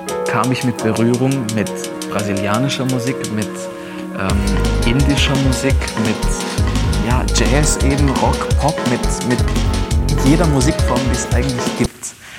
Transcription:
Already playing: F#3 E4 C#5 G#5
0.06 E4 F#4 G#4 B4, closed hi-hat
0.11 A4
0.26 closed hi-hat
0.44 closed hi-hat
0.61 closed hi-hat
0.77 F#3 D#4 F4 C#5, closed hi-hat
0.81 C#5
0.96 closed hi-hat
1.14 closed hi-hat
1.31 closed hi-hat
1.49 closed hi-hat
1.67 A#4, closed hi-hat
1.84 closed hi-hat
2.02 closed hi-hat
2.19 D#5, closed hi-hat
2.37 closed hi-hat
2.54 closed hi-hat
2.72 closed hi-hat
2.89 A#4, closed hi-hat
3.07 closed hi-hat
3.24 closed hi-hat
3.42 closed hi-hat
4.29 G#1 F#3 G#3 B3 F#4 A#4 G#5 A#5, kick, closed hi-hat, crash
4.47 A#4, closed hi-hat, tambourine
4.56 G#3 B3 F#4 A#4, cross-stick
4.64 snare, closed hi-hat
4.74 tambourine
4.81 D#1 G#3 B3 F#4 A#4, closed hi-hat, tambourine
4.99 C#2 D#5, closed hi-hat
5.09 snare, tambourine
5.17 G#3 B3 F#4 G#4 C#5, kick, snare, closed hi-hat, tambourine
5.27 cross-stick
5.35 snare, closed hi-hat
5.42 G#3 B3 F#4, kick
5.47 A#4
5.52 snare, closed hi-hat, tambourine
5.70 B4, kick, closed hi-hat
5.80 snare
5.88 closed hi-hat, open hi-hat, tambourine
5.96 G#3 B3 F#4 A#4, cross-stick, snare
6.05 snare, closed hi-hat
6.15 tambourine
6.22 D#1 G#3 B3 F#4 A#4, closed hi-hat, tambourine
6.32 closed hi-hat
6.40 snare, closed hi-hat
6.45 snare, closed hi-hat
6.50 snare, closed hi-hat, tambourine
6.57 G#1 G#3 B3 F#4 G#4, kick, closed hi-hat, tambourine
6.67 cross-stick, snare
6.75 snare, closed hi-hat
6.83 G#3 B3 F#4, kick
6.87 A#4
6.92 G#1, snare, closed hi-hat, tambourine
7.10 G#1, kick, closed hi-hat
7.28 A#4, closed hi-hat, tambourine
7.36 G#3 B3 F#4 A#4, cross-stick
7.45 snare, closed hi-hat
7.55 tambourine
7.62 D#1 G#3 B3 F#4 A#4, closed hi-hat, tambourine
7.80 C#2 D#5, closed hi-hat
7.90 snare, tambourine
7.97 G#3 B3 F#4 G#4 B4, kick, snare, closed hi-hat, tambourine
8.08 cross-stick
8.15 snare, closed hi-hat
8.24 G#3 B3 F#4 A#4, kick
8.33 snare, closed hi-hat, tambourine
8.50 F#3 E4 C#5, kick, closed hi-hat
8.60 snare, tambourine
8.68 closed hi-hat, open hi-hat, tambourine
8.77 G#3 E4 F#4 A4, cross-stick, snare
8.85 snare, closed hi-hat
8.95 tambourine
9.03 F#1 E4 F#4 G#4 A4, closed hi-hat, tambourine
9.13 closed hi-hat
9.21 closed hi-hat
9.30 cross-stick, snare, closed hi-hat, tambourine
9.38 F#1 G#3 E4 F#4 G#4, kick, closed hi-hat, tambourine
9.48 cross-stick, snare, closed hi-hat
9.55 snare, closed hi-hat
9.64 E4 F#4 G#4, kick
9.68 A4
9.73 F#1, snare, closed hi-hat, tambourine
9.91 F#1 D#5, kick, closed hi-hat
10.09 A4, closed hi-hat, tambourine
10.17 G#3 E4 F#4 A4, cross-stick
10.26 snare, closed hi-hat
10.36 tambourine
10.43 C#2 E4 F#4 G#4 A4, closed hi-hat, tambourine
10.61 B1 D#5, closed hi-hat
10.71 snare, tambourine
10.78 G#3 E4 F#4 G#4 C#5, kick, snare, closed hi-hat, tambourine
10.88 cross-stick
10.96 snare, closed hi-hat
11.04 E4 F#4 G#4, kick
11.08 A4
11.14 snare, closed hi-hat, tambourine
11.31 B4, kick, closed hi-hat
11.41 snare
11.49 closed hi-hat, open hi-hat, tambourine
11.58 G#3 E4 F#4 A4, cross-stick, snare
11.66 snare, closed hi-hat
11.76 tambourine

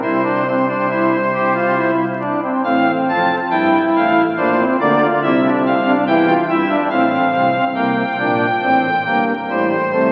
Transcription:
0.02 C2 C3 E4 C5
0.24 D4
0.46 C4
0.68 D4
0.89 E4
1.35 G4
1.55 F4
1.77 E4
2.21 D4
2.43 C4
2.64 A1 A2 C4 F5
3.09 F1 F2 A5
3.51 G1 G2 E4 G5
3.95 A1 A2 F5
4.38 A#1 A#2 D4 C5
4.58 C4
4.80 D2 D3 A#3 D5
5.01 F4
5.23 C2 C3 E4 E5
5.45 D4
5.66 C4 F5
5.86 D4
6.07 E2 E3 E4 G5
6.27 F4
6.50 G1 G2 E4 E5
6.70 D4
6.90 A1 A2 C4 F5
7.32 C2 C3
7.75 C2 C3 A#3 G5
8.18 A#1 A#2 D4
8.61 A1 A2 C4
9.06 G1 G2 A#3
9.49 A1 A2 G3 C5
9.92 C2 C3 A3

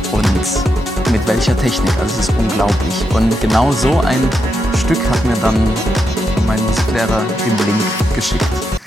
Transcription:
Already playing: F#3 C#4 F#4 C#5 F#5
0.04 F#3, open hi-hat, high bongo, maracas
0.15 F#1 F#3, closed hi-hat, maracas
0.25 C#4 F#4, kick, clap, closed hi-hat, maracas
0.35 C#2 F#3 F#4, closed hi-hat, high bongo, maracas
0.45 F#3, open hi-hat, maracas
0.54 F#1 F4, closed hi-hat, high bongo, maracas
0.66 F#3 F#4, kick, closed hi-hat, maracas
0.76 F#1 F#3, closed hi-hat, high bongo, maracas
0.86 F#4, open hi-hat, maracas
0.96 F#1 F#3, closed hi-hat, maracas
1.06 F#3 F#4, kick, clap, closed hi-hat, high bongo, maracas
1.16 C#2 F#4, closed hi-hat, maracas
1.27 F#3, open hi-hat, high bongo, maracas
1.37 F#1 F#3 G4, closed hi-hat, maracas
1.47 F#3 A#3 C#4, kick, closed hi-hat, maracas
1.57 F#1 F#3, closed hi-hat, high bongo, maracas
1.68 F#3, open hi-hat, maracas
1.78 F#1 F#3, closed hi-hat, maracas
1.88 A#3 C#4 F#4, kick, clap, closed hi-hat, high bongo, maracas
1.92 B5
1.98 C#2 F#3 F#4, closed hi-hat, maracas
2.08 F#3, open hi-hat, high bongo, maracas
2.19 F#1 F#3 A#3, closed hi-hat, maracas
2.29 F#3 F#4, kick, closed hi-hat, high bongo, maracas
2.39 F#1 F#3, closed hi-hat, maracas
2.49 B3 F#4, open hi-hat, maracas
2.60 F#1 F#3 G3, closed hi-hat, high bongo, maracas
2.69 F#3, kick, clap, closed hi-hat, maracas
2.80 C#2 A#3, closed hi-hat, high bongo, maracas
2.90 F#3, open hi-hat, maracas
3.00 F#1 F#3, closed hi-hat, high bongo, maracas
3.10 F#3 B3, kick, closed hi-hat, maracas
3.21 F#1 C#3 F#3, closed hi-hat, maracas
3.31 C#3, open hi-hat, high bongo, maracas
3.41 F#1 C#3 F#3, closed hi-hat, maracas
3.51 F#3 B3 F#4, kick, clap, closed hi-hat, high bongo, maracas
3.62 C#2 C#3 F#4, closed hi-hat, maracas
3.72 C#3, open hi-hat, high bongo, maracas
3.82 F#1 F#3, closed hi-hat, maracas
3.92 C#3 F#4, kick, closed hi-hat, maracas
4.02 F#1 C#3 F#3, closed hi-hat, high bongo, maracas
4.12 A#3 F#4, open hi-hat, maracas
4.23 F#1 C#3 G3, closed hi-hat, high bongo, maracas
4.33 C#3, kick, clap, closed hi-hat, maracas
4.43 C#2 F#3, closed hi-hat, high bongo, maracas
4.53 C#3 F#3, open hi-hat, maracas
4.63 F#1 C#3, closed hi-hat, maracas
4.74 F#3 C#4, kick, closed hi-hat, high bongo, maracas
4.84 F#1 F#3, closed hi-hat, maracas
4.94 F#3, open hi-hat, high bongo, maracas
5.04 F#1 F#3, closed hi-hat, maracas
5.15 C#4 F#4, kick, clap, closed hi-hat, high bongo, maracas
5.25 C#2 F#3 F#4, closed hi-hat, maracas
5.34 F#3, open hi-hat, maracas
5.45 F#1 F#3 A#3, closed hi-hat, high bongo, maracas
5.55 F#3 F#4, kick, closed hi-hat, maracas
5.66 F#1 F#3, closed hi-hat, high bongo, maracas
5.76 B3 F#4, open hi-hat, maracas
5.86 F#1 F#3 G3, closed hi-hat, high bongo, maracas
5.96 F#3, kick, clap, closed hi-hat, maracas
6.07 C#2 A#3, closed hi-hat, maracas
6.17 F#3, open hi-hat, high bongo, maracas
6.27 F#1 F#3, closed hi-hat, maracas
6.37 F#3 C#4, kick, closed hi-hat, high bongo, maracas
6.46 F#1 F#3, open hi-hat, maracas
6.57 F#3, open hi-hat, high bongo, maracas
6.68 F#1 F#3, closed hi-hat, maracas
6.78 C#4 F#4, kick, clap, closed hi-hat, maracas
6.88 C#2 F#3 F#4, closed hi-hat, high bongo, maracas
6.98 F#3, open hi-hat, maracas
7.09 F#1 F#3 B3, closed hi-hat, high bongo, maracas
7.19 F#3 F#4, closed hi-hat, reverse cymbal, maracas
7.29 F#3, closed hi-hat, high bongo, maracas
7.38 F#3, open hi-hat, maracas
7.49 F#3 G3, closed hi-hat, maracas
7.60 F#3 F#4, clap, closed hi-hat, high bongo, maracas
7.70 F#3, closed hi-hat, maracas
7.80 F#3, open hi-hat, high bongo, maracas
7.90 F#3, closed hi-hat, maracas
8.00 F#3 C#4, kick, closed hi-hat, crash, maracas
8.11 F#1 F#3, closed hi-hat, high bongo, maracas
8.20 F#3, open hi-hat, maracas
8.31 F#1 F#3, closed hi-hat, maracas
8.41 A#3 C#4 F#4, kick, clap, closed hi-hat, high bongo, maracas
8.45 F#5
8.51 C#2 F#3 F#4, closed hi-hat, maracas
8.62 F#3, open hi-hat, high bongo, maracas
8.72 F#1 F#3 A#3, closed hi-hat, maracas

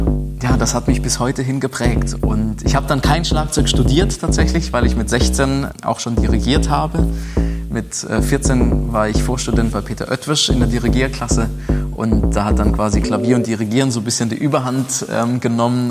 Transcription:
0.07 G1
0.50 G1
0.88 G1
1.85 F#1
1.96 F#1
2.23 G1
2.66 G1
3.04 G1
3.31 F#1
3.58 F#1
3.74 G1
3.85 G1
4.01 F#1
4.28 G1
4.39 B1
4.82 B1
5.21 B1
6.17 A#1
6.29 A#1
6.56 A1
6.99 A1
7.37 A1
8.18 G1
8.45 G1
8.61 A1
8.72 G1
9.15 G1
9.53 G1
10.50 F#1
10.61 F#1
10.88 G1
11.31 G1
11.69 G1
12.12 A1
12.23 A1
12.50 B1
12.66 A1
12.93 A1
13.03 B3 F#4 A4 C#5 D5

